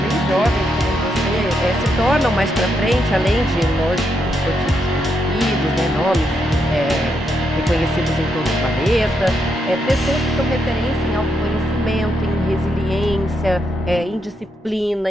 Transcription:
Already playing: D2 F#2 C#3 F#3 A#3 C#4 F#4 F5 A#5 C#6
0.09 F#3 A#3 C#4 F#4, open hi-hat
0.29 snare
0.44 D#1 D#2 A#2 D#3 F#3 A#3 D#4 D#5, kick, open hi-hat
0.49 D#3
0.81 kick, open hi-hat
1.15 D#1 D#3 F#3 A#3 D#4, snare, open hi-hat
1.50 D#1 D#2 A#2 D#3 F#3 A#3 D#4, open hi-hat
1.85 D#1 D#2 A#2 D#3 F#3 A#3 D#4, kick, open hi-hat
2.21 open hi-hat
2.55 G#1 D#3 F#3 A#3 D#4, snare, open hi-hat
2.91 G#1 D#3 F#3 A#3 D#4, kick, open hi-hat
3.26 F#1 F#2 C#3 F#3 A#3 C#4 F#4, kick, open hi-hat
3.62 F#1, kick, open hi-hat
3.97 F#1 F#3 A#3 C#4 F#4, snare, open hi-hat
4.33 F#1 F#3 A#3 C#4 F#4, open hi-hat
4.68 F#1 F#2 C#3 F#3 A#3 C#4 F#4, kick, open hi-hat
5.05 F#1, open hi-hat
5.39 C#2 F#3 A#3 C#4 F#4, snare, open hi-hat
5.76 F#3 A#3 C#4 F#4, open hi-hat
6.14 D#1 D#2 A#2 D#3 F#3 A#3 D#4, kick, open hi-hat
6.52 kick, open hi-hat
6.90 D#1 D#3 F#3 A#3 D#4, snare, open hi-hat
7.27 D#1 D#3 F#3 A#3 D#4, open hi-hat
7.65 D#1 D#2 A#2 D#3 F#3 A#3 D#4, kick, open hi-hat
8.06 open hi-hat
8.44 G#1 D#3 F#3 A#3 D#4, snare, open hi-hat
8.85 D#1 D#3 F#3 A#3 D#4, kick, open hi-hat
9.07 snare
9.27 D#1 D#2 A#2 D#3 F#3 A#3 D#4, kick, snare
9.89 D#1 D#2 A#2 D#3 F#3 A#3 D#4, kick, crash

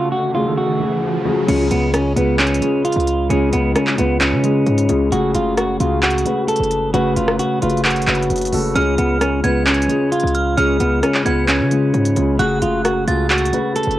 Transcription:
Already playing: C#3 A3 F#4 G#4 A4 G#5, riser
0.12 F#4
0.34 C#3 A3 F4 F#4 G#4
0.45 C#3 A3 F#4 A4
0.57 F#4
0.80 C#3 A3 F#4 G#4
1.25 C#3 A3 F#4 G#4
1.48 C#2 C#3 G#3 C#4 F4 G#4, closed hi-hat, crash
1.71 C#2 B3, closed hi-hat
1.94 C#4, cross-stick, closed hi-hat
2.16 C#2 C#3 G#3 B3 F4 B4, closed hi-hat
2.39 C#4, clap, closed hi-hat
2.47 closed hi-hat
2.54 closed hi-hat
2.61 C#3 G#3 F4 G#4, closed hi-hat
2.85 F4, closed hi-hat
2.92 C#2, closed hi-hat
3.00 closed hi-hat
3.07 closed hi-hat
3.30 C#2 C#3 G#3 C#4 F4 G#4, closed hi-hat
3.53 C#2 B3, closed hi-hat
3.76 C#4, cross-stick, closed hi-hat
3.87 clap
3.98 C#2 C#3 G#3 B3 F4 B4, closed hi-hat
4.21 C#4, clap, closed hi-hat
4.32 C#3
4.44 C#3 G#3 F4 G#4, closed hi-hat
4.67 G#2, closed hi-hat
4.78 closed hi-hat
4.89 C#2 C#3 G#3 F4 G#4, closed hi-hat
5.12 F#1 C#3 A3 F#4 G#4, closed hi-hat
5.34 F#1 F4, closed hi-hat
5.57 F#4, cross-stick, closed hi-hat
5.80 C#2 C#3 A3 F4 F#4 G#4, closed hi-hat
6.03 F#4, clap, closed hi-hat
6.11 closed hi-hat
6.18 closed hi-hat
6.25 C#3 A3 F#4 B4, closed hi-hat
6.48 A4, closed hi-hat
6.56 F#1, closed hi-hat
6.64 closed hi-hat
6.71 closed hi-hat
6.93 F#1 C#3 A3 F#4 B4, closed hi-hat
7.16 F#1 F4, closed hi-hat
7.28 cross-stick
7.39 F#4, closed hi-hat
7.62 F#1 C#3 A3 F4 F#4 B4, closed hi-hat
7.70 closed hi-hat
7.77 closed hi-hat
7.85 F#4, clap, closed hi-hat
7.90 closed hi-hat
7.96 closed hi-hat
8.02 closed hi-hat
8.07 F#1 C#3 A3 F#4 B4, clap, closed hi-hat
8.15 closed hi-hat
8.23 closed hi-hat
8.30 F#1, closed hi-hat
8.36 closed hi-hat
8.38 closed hi-hat
8.42 closed hi-hat
8.45 closed hi-hat
8.47 closed hi-hat
8.53 F#1 C#3 A3 F#4 A4, open hi-hat
8.76 C#2 C#3 G#3 C#4 F4 G#4 F6, closed hi-hat
8.98 C#2 B3, closed hi-hat
9.21 C#4, cross-stick, closed hi-hat
9.43 C#2 C#3 G#3 B3 F4 B4 G#6, closed hi-hat
9.66 C#4, clap, closed hi-hat
9.74 closed hi-hat
9.82 closed hi-hat
9.89 C#3 G#3 F4 G#4, closed hi-hat
10.12 F4, closed hi-hat
10.20 C#2, closed hi-hat
10.27 closed hi-hat
10.35 F6, closed hi-hat
10.57 C#2 C#3 G#3 C#4 F4 G#4 F6, closed hi-hat
10.80 C#2 B3, closed hi-hat
11.03 C#4, cross-stick, closed hi-hat
11.14 clap
11.25 C#2 C#3 G#3 B3 F4 B4 G#6, closed hi-hat
11.48 C#4, clap, closed hi-hat
11.60 C#3
11.71 C#3 G#3 F4 G#4, closed hi-hat
11.94 G#2, closed hi-hat
12.05 closed hi-hat
12.16 C#2 C#3 G#3 F4 G#4, closed hi-hat
12.39 F#1 C#3 A3 F#4 G#4 F#6, closed hi-hat
12.62 F#1 F4, closed hi-hat
12.85 F#4, cross-stick, closed hi-hat
13.07 C#2 C#3 A3 F4 F#4 G#4 A6, closed hi-hat
13.30 F#4, clap, closed hi-hat
13.38 closed hi-hat
13.45 closed hi-hat
13.52 C#3 A3 F#4 B4, closed hi-hat
13.76 A4, closed hi-hat
13.83 F#1, closed hi-hat
13.91 closed hi-hat

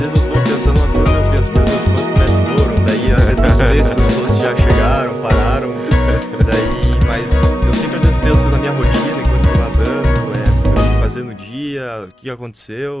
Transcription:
Already playing: D#3 B3 C#4 D#4 F#4 A#4 C#5
0.04 closed hi-hat
0.15 muted fingered electric bass stroke, kick, closed hi-hat, tambourine
0.34 B2 D#4 A#4 B4 C#5, closed hi-hat
0.46 snare, closed hi-hat, tambourine
0.64 B1, closed hi-hat
0.76 E1, kick, open hi-hat, tambourine
0.94 F1 B3 D#4 F#4 A#4 C#5, closed hi-hat
1.06 F#1 E3 G#3 E4 G#4 A#4 D#5, kick, closed hi-hat, tambourine
1.26 closed hi-hat
1.37 closed hi-hat
1.55 F#1 A#3 E4 F#4 G#4 D#5, kick, closed hi-hat
1.66 E4 G#4 A#4 D#5, muted fingered electric bass stroke, snare, closed hi-hat, tambourine
1.86 F#2, closed hi-hat
1.97 A#3 E4 F#4 G#4 D#5, closed hi-hat, tambourine
2.15 F#1 E4 G#4 A#4 D#5, kick, closed hi-hat
2.27 F#2 A#3 E4 F#4 G#4 D5, closed hi-hat, tambourine
2.35 D#5
2.46 E4 G#4 A#4 D#5, closed hi-hat
2.58 muted fingered electric bass stroke, kick, closed hi-hat, tambourine
2.77 F#2, closed hi-hat
2.88 snare, closed hi-hat, tambourine
3.07 F#1, closed hi-hat
3.18 F#1, kick, open hi-hat, tambourine
3.37 G1 A#3 E4 F#4 G#4 E5, closed hi-hat
3.48 G#1 C#3 B3 F#4 G#4 A#4 C#5, kick, closed hi-hat, tambourine
3.68 closed hi-hat
3.78 B3 F#4 G#4 A#4 D#5, closed hi-hat
3.98 G#1 F#4 A#4 B4 C#5, snare, closed hi-hat
4.09 snare, closed hi-hat, tambourine
4.28 G#2 B3 F#4 G#4 A#4 C#5, closed hi-hat
4.39 B3 F#4 G#4 A#4 D#5, open hi-hat, tambourine
4.59 G#1 F#4 A#4 B4 C#5, kick, closed hi-hat
4.69 G#1 B3 F#4 G#4 A#4 B4 C#5 D#5, kick, snare, crash
5.30 G#1 B3 F#4 G#4 A#4 B4 C#5, kick, snare, crash
5.91 B1 C#3 F#3 B3 D#4 A#4 B4 C#5, kick, closed hi-hat, crash, tambourine
6.10 closed hi-hat
6.22 closed hi-hat
6.41 A#1, kick, closed hi-hat
6.51 B3 D#4 A#4 B4 C#5, snare, closed hi-hat, tambourine
6.71 closed hi-hat
6.82 B1, closed hi-hat, tambourine
7.01 D#4 A#4 B4 C#5, kick, closed hi-hat
7.12 muted fingered electric bass stroke, closed hi-hat, tambourine
7.31 C#2 D#4 A#4 B4 C#5, closed hi-hat
7.42 B3 D#4 A#4 C#5, kick, closed hi-hat, tambourine
7.62 B1, closed hi-hat
7.73 snare, closed hi-hat, tambourine
7.92 closed hi-hat
8.03 B1, kick, open hi-hat, tambourine
8.22 A#1 B3 D#4 A#4 C#5, closed hi-hat
8.34 B1 B3 C#4 D#4 A#4 C#5, kick, closed hi-hat
8.53 closed hi-hat
8.64 closed hi-hat
8.83 A#1 D#4 A#4 B4 C#5, closed hi-hat
8.94 B3 D#4 A#4 C#5, snare, closed hi-hat
9.14 closed hi-hat
9.25 B1, closed hi-hat
9.43 D#4 A#4 B4 C#5, kick, closed hi-hat
9.55 muted fingered electric bass stroke, kick, closed hi-hat, high tom
9.74 C#2, closed hi-hat
9.85 B3 D#4 A#4 C#5, closed hi-hat
10.04 B1 D#4 A#4 B4 C#5, closed hi-hat, mid tom
10.15 closed hi-hat, mid tom
10.34 closed hi-hat, mid tom
10.46 B1, floor tom, open hi-hat
10.64 G1 B3 D#4 A#4 C#5, closed hi-hat, floor tom
10.76 G#1 D#3 F#3 G#3 B3 F#4 G#4 B4 D#5, snare, open hi-hat

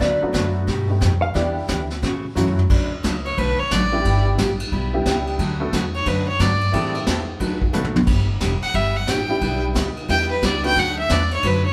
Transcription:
0.00 D2 D3 F#3 A3 D4 F#4 B4 D5, brush sweep, kick, snare
0.22 F#3 A3 B3 D4 F#4, muted upright bass stroke
0.33 F#2 D3 F#3 A3 D4 F#4 B4, kick, snare, hi-hat pedal
0.67 G2 B2 G3 A3 D#4 G4, brush sweep, kick, snare
0.88 A3 B3 D4 D#4 G4
1.01 F2 B2 G3 A3 D#4 G4, kick, snare, hi-hat pedal
1.22 F5
1.34 E2 E3 G3 B3 D4 E4 G4 D5, brush sweep, kick, snare
1.68 D2 E3 B3 D4 G4, kick, snare, hi-hat pedal
1.90 snare
2.02 A2 C#3 E3 A3 C#4 F#4, brush sweep, kick, snare
2.35 F#2 C#3 E3 F#3 A3 C#4 E4 F#4, floor tom, hi-hat pedal
2.48 floor tom
2.59 floor tom
2.69 D2 D3 F#3 A3 D4 F#4 B4, kick, crash
3.03 C#2 D3 F#3 A3 D4 F#4 B4, kick, snare, hi-hat pedal, ride
3.25 C#5, ride
3.37 B1 D3 F#3 A3 D4 F#4 B4, kick, ride
3.59 C#5, muted upright bass stroke
3.71 A1 D3 F#3 A3 D4 F#4 B4 D5, kick, snare, hi-hat pedal, ride
3.92 G3 B3 D4 E4 G4
4.05 G1 G3 B3 E4 G4, kick, ride
4.38 A1 G3 B3 E4 G4, kick, snare, hi-hat pedal, ride
4.60 ride
4.72 B1 G3 B3 E4 G4, kick
4.93 G3 B3 D4 E4 G4
5.05 C#2 G3 B3 E4 G4, kick, snare, hi-hat pedal, ride
5.27 ride
5.39 D2 D3 F#3 A3 D4 F#4 B4, kick, ride
5.60 A3 B3 D4 F#4 A4
5.72 E2 D3 F#3 A3 D4 F#4 B4, kick, snare, hi-hat pedal, ride
5.94 C#5, ride
6.05 F#2 D3 F#3 A3 D4 F#4 B4, kick, ride
6.28 C#5
6.39 G2 D3 F#3 A3 D4 F#4 B4 D5, kick, snare, hi-hat pedal, ride
6.61 ride
6.72 A2 E3 G3 A3 C4 E4 G4 A4, kick, ride
6.95 ride
7.07 E2 E3 G3 C4 E4 A4, kick, snare, hi-hat pedal, ride
7.40 D2 D3 F#3 A3 D4 F#4 B4, kick, ride
7.62 kick
7.73 B1 D3 F#3 A3 B3 D4 F#4 A4 B4, hi-hat pedal, high tom
7.84 high tom
7.96 high tom
8.06 G1 G3 B3 E4 G4, kick, crash
8.40 E1 G3 B3 E4 G4, kick, snare, hi-hat pedal, ride
8.62 F#5, muted upright bass stroke, ride
8.74 G1 G3 B3 E4 G4 E5, kick, ride
8.96 F#5
9.07 A1 G3 B3 E4 G4 G5, kick, snare, hi-hat pedal, ride
9.28 G3 B3 D4 E4 G4
9.41 B1 G3 B3 E4 G4, kick, ride
9.74 D2 G3 B3 E4 G4, kick, snare, hi-hat pedal, ride
9.97 ride
10.08 E2 G3 B3 D4 E4 G4 G5, kick, ride
10.31 B4
10.42 C#2 G3 B3 E4 G4 D5, kick, snare, hi-hat pedal, ride
10.64 A3 B3 D4 F#4 B4 G5, ride
10.76 D2 D3 F#3 A3 D4 F#4 B4 F#5, kick, ride
10.99 E5
11.09 E2 D3 F#3 A3 D4 F#4 B4 D5, kick, snare, hi-hat pedal, ride
11.31 C#5, ride
11.43 F#2 D3 F#3 A3 D4 F#4 B4, kick, ride
11.47 B4
11.66 C#5

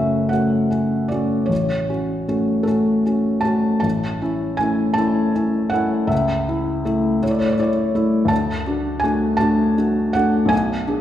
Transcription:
Already playing: F#1 A3 C#4 F#4 E5 F#5
0.29 A3 F#4 F#5
0.33 C#4
0.71 C#4 F#4
1.08 A3 C#4 F#4 D5
1.46 A1 C#5
1.89 C#4 F#4
2.28 A3 C#4 F#4
2.63 A3 A4
2.67 C#4 F#4
3.06 C#4 F#4
3.41 A3 C#4 A5
3.45 F#4
3.80 A1 A5
4.21 C#4 E4
4.57 A3 C#4 E4 G#5
4.94 A3 C#4 A5
4.98 E4
5.35 C#4 E4
5.70 A3 C#4 F#5
5.74 E4
6.07 C#2 E5
6.48 E4
6.85 A3 E4
7.23 A3 E4 C#5
7.31 D5
7.39 C#5
7.47 D5
7.52 C#5
7.59 E4 C#5 D5
7.95 A3 E4
8.25 D2 A5
8.67 D4 F#4
9.00 A3 D4 G#5
9.04 F#4
9.37 A3 D4 A5
9.41 F#4
9.78 D4 F#4
10.13 A3 D4 F#4 F#5
10.45 B1 G#5
10.87 D4 G#4

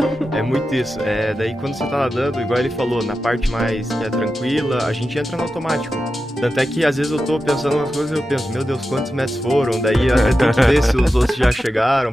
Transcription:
Already playing: D#3 A#3 D4 F4 G4 D5 F5 G5
0.01 D4 D#4 F4 G4 A#4 C5, shaker
0.10 shaker
0.24 shaker
0.32 D4 D#4 F4 G4 A#4, open hi-hat, shaker
0.46 shaker
0.54 D4 D#4 F4 G4 A#4 C5, shaker
0.69 shaker
0.77 G2 D4 F4 A4, open hi-hat, shaker
0.91 shaker
0.99 A#3 C5, shaker
1.13 shaker
1.22 open hi-hat, shaker
1.36 shaker
1.44 shaker
1.58 shaker
1.66 open hi-hat, shaker
1.80 A#3 D4 F4 G4 A4 D5, shaker
1.89 shaker
2.03 shaker
2.11 open hi-hat, shaker
2.25 shaker
2.34 F5, shaker
2.48 shaker
2.56 open hi-hat, shaker
2.70 shaker
2.78 A#2 C4 D4 A#4, shaker
2.93 shaker
3.01 open hi-hat, shaker
3.15 shaker
3.23 shaker
3.37 shaker
3.45 A5, open hi-hat, shaker
3.60 A#3 D4 F4 A4 C5, shaker
3.68 shaker
3.82 shaker
3.90 A#3 D4 F4 A4 C5, open hi-hat, shaker
4.04 shaker
4.13 A#3 D4 F4 A4 C5, shaker
4.27 shaker
4.35 open hi-hat, shaker
4.49 shaker
4.57 A4, shaker
4.72 shaker
4.80 open hi-hat, shaker
4.94 shaker
5.02 shaker
5.16 shaker
5.25 open hi-hat, shaker
5.39 A#3 D4 F4 A4 A#4 C5, shaker
5.47 shaker
5.61 shaker
5.69 A#3 D4 F4 A4 C5, open hi-hat, shaker
5.84 shaker
5.92 A#3 D4 F4 A4 A#4 C5, shaker
6.06 shaker
6.14 open hi-hat, shaker
6.28 shaker
6.37 D#3 A#3 D4 F4 G4, shaker
6.51 shaker
6.55 D5, open hi-hat, shaker
6.72 F5 G5, shaker
6.81 shaker
6.96 shaker
7.04 open hi-hat, shaker
7.18 D4 D#4 F4 G4 A4 A#4, shaker
7.26 shaker
7.40 shaker
7.48 D4 D#4 F4 G4 A#4, open hi-hat, shaker
7.63 shaker
7.71 D4 D#4 F4 G4 A4 A#4, shaker
7.85 shaker
7.93 G2 F4 A4, open hi-hat, shaker
8.08 shaker
8.15 A#3 A#4, shaker
8.30 shaker
8.38 open hi-hat, shaker
8.52 shaker
8.60 shaker
8.75 shaker
8.83 open hi-hat, shaker
8.97 A#3 D4 F4 G4 A4 D5, shaker
9.05 shaker
9.19 shaker
9.28 open hi-hat, shaker
9.42 shaker
9.50 F5, shaker
9.64 shaker
9.72 open hi-hat, shaker
9.87 shaker
9.95 A#1 C4 F4 A4 A#4 D5, kick, cross-stick, shaker
10.09 closed hi-hat, shaker
10.17 open hi-hat, shaker
10.31 A#1, closed hi-hat, shaker
10.40 cross-stick, shaker
10.54 closed hi-hat, shaker
10.62 A#1, kick, open hi-hat, shaker
10.76 C4 F4 A4 A#4 D5, closed hi-hat, shaker
10.84 shaker
10.98 A#1, cross-stick, claves, shaker
11.07 kick, open hi-hat, shaker
11.21 cross-stick, closed hi-hat, shaker
11.29 cross-stick, shaker
11.43 A#1, closed hi-hat, shaker
11.51 open hi-hat, claves, shaker

